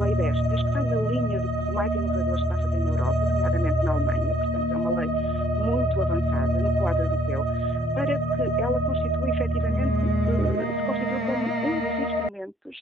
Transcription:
0.00 10.56 D#2 medium
0.00 10.56 A#2 medium
0.00 10.56 D#5 medium
9.64 10.60 G#3 medium
10.57 12.29 D#2 medium
10.57 12.29 A#2 medium
10.57 12.29 A#3 loud
10.57 12.29 D#5 medium

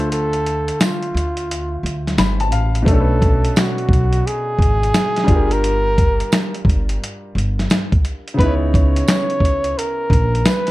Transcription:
0.00 0.69 D2 medium
0.00 2.46 D3 medium
0.00 2.47 A3 medium
0.00 2.50 F4 medium
0.00 0.11 A4 medium
0.00 2.51 C5 medium
0.00 2.48 E5 medium
0.12 0.83 A4 loud
0.12 closed hi-hat medium
0.33 closed hi-hat soft
0.46 closed hi-hat medium
0.68 closed hi-hat medium
0.80 2.18 F4 medium
0.80 finger snap medium
0.80 snare loud
0.80 closed hi-hat loud
0.80 tambourine medium
1.03 closed hi-hat soft
1.14 1.76 D2 medium
1.14 closed hi-hat medium
1.37 closed hi-hat medium
1.51 closed hi-hat loud
1.83 2.14 D2 medium
1.83 closed hi-hat medium
2.07 snare soft
2.07 closed hi-hat medium
2.18 2.52 G1 medium
2.18 2.39 B5 medium
2.18 finger snap medium
2.18 snare loud
2.18 closed hi-hat medium
2.18 tambourine medium
2.40 2.51 A5 medium
2.40 closed hi-hat soft
2.52 2.87 A1 medium
2.52 2.84 F5 medium
2.52 closed hi-hat medium
2.75 closed hi-hat soft
2.82 5.22 B2 medium
2.82 5.23 A3 medium
2.82 kick loud
2.87 3.48 B1 loud
2.87 5.25 C#4 medium
2.87 3.59 A4 loud
2.87 closed hi-hat medium
2.91 5.25 D4 medium
2.91 2.98 A4 medium
3.00 5.31 B4 medium
3.22 kick medium
3.22 closed hi-hat medium
3.45 closed hi-hat medium
3.56 4.28 F#4 medium
3.56 finger snap medium
3.56 snare loud
3.56 closed hi-hat loud
3.56 tambourine medium
3.78 closed hi-hat soft
3.89 4.20 B1 medium
3.89 kick medium
3.93 closed hi-hat medium
4.13 closed hi-hat soft
4.26 5.54 G#4 loud
4.26 closed hi-hat medium
4.59 4.90 G#1 loud
4.59 kick medium
4.59 closed hi-hat medium
4.83 closed hi-hat soft
4.94 finger snap medium
4.94 snare medium
4.94 closed hi-hat medium
4.94 tambourine medium
5.16 snare soft
5.16 closed hi-hat soft
5.24 7.98 G3 medium
5.24 7.99 D4 medium
5.28 6.21 G1 medium
5.28 8.00 F4 medium
5.28 8.02 G4 medium
5.28 kick loud
5.28 closed hi-hat medium
5.35 8.03 A#4 medium
5.51 6.55 A#4 loud
5.51 closed hi-hat soft
5.64 closed hi-hat medium
5.98 kick medium
5.98 closed hi-hat medium
6.20 closed hi-hat medium
6.32 finger snap medium
6.32 snare loud
6.32 closed hi-hat medium
6.32 tambourine medium
6.54 closed hi-hat soft
6.65 6.96 G1 medium
6.65 kick medium
6.70 closed hi-hat medium
6.89 closed hi-hat medium
7.04 closed hi-hat medium
7.35 7.66 G1 loud
7.35 closed hi-hat medium
7.59 snare soft
7.59 closed hi-hat soft
7.70 finger snap medium
7.70 snare loud
7.70 closed hi-hat medium
7.70 tambourine medium
7.92 kick loud
7.92 closed hi-hat soft
8.05 closed hi-hat medium
8.28 closed hi-hat soft
8.34 10.70 C#3 medium
8.34 10.70 B3 medium
8.39 9.00 C#2 loud
8.39 10.70 D#4 medium
8.39 8.55 B4 loud
8.39 kick loud
8.39 closed hi-hat medium
8.43 10.70 E4 medium
8.43 10.70 C#5 medium
8.74 9.79 C#5 loud
8.74 kick medium
8.74 closed hi-hat medium
8.96 closed hi-hat medium
9.08 finger snap medium
9.08 snare loud
9.08 closed hi-hat medium
9.08 tambourine medium
9.30 closed hi-hat soft
9.40 9.72 C#2 medium
9.40 kick medium
9.45 closed hi-hat medium
9.64 closed hi-hat soft
9.78 10.48 A#4 loud
9.78 closed hi-hat medium
10.10 10.41 A#1 loud
10.10 kick medium
10.10 closed hi-hat medium
10.35 closed hi-hat soft
10.45 10.70 B4 loud
10.45 finger snap medium
10.45 snare loud
10.45 closed hi-hat medium
10.45 tambourine medium
10.67 closed hi-hat soft

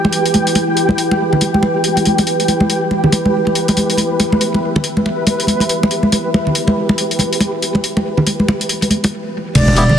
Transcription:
0.00 9.09 E4 medium
0.00 9.12 G4 medium
0.00 9.09 B4 medium
0.00 2.66 G5 medium
0.00 2.72 G5 medium
0.05 muted conga medium
0.12 closed hi-hat medium
0.25 closed hi-hat medium
0.34 closed hi-hat medium
0.34 muted conga soft
0.34 high conga medium
0.47 closed hi-hat medium
0.55 closed hi-hat medium
0.55 muted conga medium
0.77 closed hi-hat medium
0.89 muted conga soft
0.89 high conga loud
0.98 closed hi-hat medium
1.11 muted conga medium
1.33 low conga medium
1.41 closed hi-hat medium
1.41 muted conga soft
1.54 high conga medium
1.63 muted conga medium
1.84 closed hi-hat medium
1.97 closed hi-hat soft
1.97 muted conga soft
2.05 closed hi-hat medium
2.05 high conga medium
2.18 closed hi-hat soft
2.18 muted conga medium
2.27 closed hi-hat medium
2.40 closed hi-hat soft
2.48 closed hi-hat soft
2.48 muted conga soft
2.60 high conga medium
2.69 9.15 B4 medium
2.69 9.08 E5 medium
2.69 closed hi-hat medium
2.91 muted conga soft
3.04 low conga medium
3.12 closed hi-hat medium
3.12 muted conga medium
3.25 high conga medium
3.47 muted conga soft
3.55 closed hi-hat medium
3.68 closed hi-hat soft
3.68 muted conga medium
3.77 closed hi-hat medium
3.77 high conga medium
3.90 closed hi-hat soft
3.97 closed hi-hat medium
3.97 muted conga soft
4.20 closed hi-hat soft
4.20 muted conga medium
4.32 high conga medium
4.41 closed hi-hat medium
4.55 muted conga soft
4.76 muted conga medium
4.76 low conga medium
4.84 closed hi-hat medium
4.97 high conga medium
5.06 muted conga soft
5.27 closed hi-hat medium
5.27 muted conga medium
5.40 closed hi-hat soft
5.47 closed hi-hat medium
5.47 high conga medium
5.60 closed hi-hat soft
5.60 muted conga medium
5.69 closed hi-hat medium
5.83 muted conga medium
5.91 closed hi-hat soft
6.03 high conga medium
6.12 closed hi-hat medium
6.12 muted conga medium
6.34 muted conga medium
6.47 low conga medium
6.55 closed hi-hat medium
6.67 muted conga soft
6.67 high conga medium
6.89 muted conga medium
6.98 closed hi-hat medium
7.11 closed hi-hat soft
7.19 closed hi-hat medium
7.19 muted conga medium
7.19 high conga medium
7.33 closed hi-hat soft
7.40 closed hi-hat medium
7.40 muted conga medium
7.62 closed hi-hat soft
7.75 muted conga medium
7.75 high conga medium
7.84 closed hi-hat medium
7.97 muted conga medium
8.18 low conga medium
8.27 closed hi-hat medium
8.27 muted conga medium
8.40 high conga medium
8.48 muted conga medium
8.61 closed hi-hat soft
8.69 closed hi-hat medium
8.82 closed hi-hat medium
8.82 muted conga soft
8.90 closed hi-hat medium
8.90 high conga medium
9.04 closed hi-hat medium
9.04 muted conga medium
9.55 9.99 E1 loud
9.55 9.99 E4 medium
9.55 9.99 D5 loud
9.55 kick loud
9.55 closed hi-hat medium
9.55 crash loud
9.55 impact medium
9.68 high conga medium
9.76 9.84 B3 medium
9.76 9.84 E4 medium
9.76 9.84 G4 loud
9.76 closed hi-hat medium
9.76 muted conga soft
9.89 low conga medium

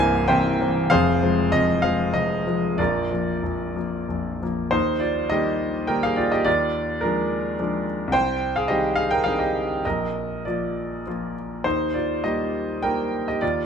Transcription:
0.00 0.29 C1 medium
0.00 0.29 C2 medium
0.00 0.61 E3 medium
0.00 0.61 A#3 medium
0.00 0.62 C4 medium
0.00 0.93 A#4 medium
0.00 0.28 C5 medium
0.00 0.29 E5 medium
0.00 0.90 F5 loud
0.00 0.28 G#5 loud
0.28 0.58 C1 medium
0.28 0.58 C2 medium
0.28 0.86 C5 medium
0.28 0.86 E5 medium
0.28 0.90 G5 medium
0.61 0.88 E3 medium
0.61 0.88 A#3 medium
0.61 0.88 C4 medium
0.90 1.21 F1 medium
0.90 1.21 F2 medium
0.90 1.48 G#4 medium
0.90 1.48 C5 medium
0.90 1.52 F5 loud
1.23 1.50 F3 medium
1.23 1.50 G#3 soft
1.23 1.50 C4 soft
1.52 1.82 F1 medium
1.52 1.82 F2 medium
1.52 1.82 D#5 loud
1.82 2.10 F3 soft
1.82 2.11 G#3 soft
1.82 2.11 C4 soft
1.82 2.13 F5 medium
2.14 2.45 F1 medium
2.14 2.45 F2 medium
2.14 2.79 D#5 medium
2.46 2.76 F3 soft
2.46 2.76 G#3 soft
2.46 2.76 C4 soft
2.76 3.09 A#0 medium
2.76 3.11 A#1 medium
2.76 4.39 F4 medium
2.76 4.39 A#4 medium
2.76 4.43 D5 medium
3.11 3.41 F3 soft
3.11 3.41 A#3 soft
3.43 3.75 A#0 soft
3.43 3.75 A#1 soft
3.76 4.06 F3 soft
3.76 4.06 A#3 soft
4.08 4.41 A#0 soft
4.08 4.41 A#1 soft
4.42 4.70 F3 soft
4.42 4.71 A#3 soft
4.71 5.29 D#2 medium
4.71 5.00 D#4 medium
4.71 5.01 C5 medium
5.00 5.28 F4 soft
5.00 5.30 D5 medium
5.30 5.85 D#3 soft
5.30 5.85 G3 soft
5.30 5.86 A#3 soft
5.30 5.85 G4 medium
5.30 5.88 D#5 medium
5.87 6.42 D#3 soft
5.87 6.42 G3 soft
5.87 6.42 A#3 soft
5.87 6.02 A#4 medium
5.87 6.03 G5 medium
6.03 6.17 G#4 medium
6.03 6.18 F5 medium
6.16 6.31 F4 medium
6.16 6.31 D5 medium
6.32 6.46 G4 medium
6.32 6.46 D#5 medium
6.44 7.00 D#2 medium
6.44 6.98 F4 medium
6.44 7.01 D5 medium
7.01 7.55 F3 soft
7.01 7.55 G#3 soft
7.01 7.59 D4 medium
7.01 7.86 A#4 medium
7.59 8.11 F3 soft
7.59 8.11 G#3 soft
7.59 8.11 D4 soft
8.07 8.64 C2 medium
8.12 8.52 C5 medium
8.12 8.55 G5 loud
8.56 8.69 G#4 medium
8.56 8.70 F5 medium
8.68 9.21 D#3 soft
8.68 9.21 G3 soft
8.68 9.21 C4 soft
8.68 8.95 G4 medium
8.68 8.96 D#5 medium
8.96 9.10 G#4 medium
8.96 9.10 F5 medium
9.11 9.24 A#4 medium
9.11 9.25 G5 medium
9.24 9.80 D#3 soft
9.24 9.81 G3 soft
9.24 9.81 C4 soft
9.24 9.38 G#4 medium
9.24 9.39 F5 medium
9.39 9.82 G4 medium
9.39 9.84 D#5 medium
9.85 10.45 A#1 medium
9.85 10.43 A#4 medium
9.85 10.46 D#5 medium
10.45 11.02 F3 soft
10.45 11.02 A#3 soft
10.45 11.06 F4 soft
10.45 11.35 D5 medium
11.07 11.61 F3 soft
11.07 11.62 A#3 soft
11.07 11.62 F4 soft
11.64 12.23 D#2 soft
11.64 11.93 D#4 medium
11.64 11.94 C5 medium
11.94 12.22 F4 soft
11.94 12.24 D5 medium
12.24 12.80 G3 soft
12.24 12.80 A#3 soft
12.24 12.80 D#4 soft
12.24 12.79 G4 soft
12.24 12.83 D#5 medium
12.82 13.38 G3 soft
12.82 13.38 A#3 soft
12.82 13.39 D#4 soft
12.82 13.25 A#4 medium
12.82 13.27 G5 medium
13.28 13.42 G4 medium
13.28 13.42 D#5 medium
13.41 13.65 D#2 soft
13.41 13.65 F4 medium
13.41 13.65 D5 medium

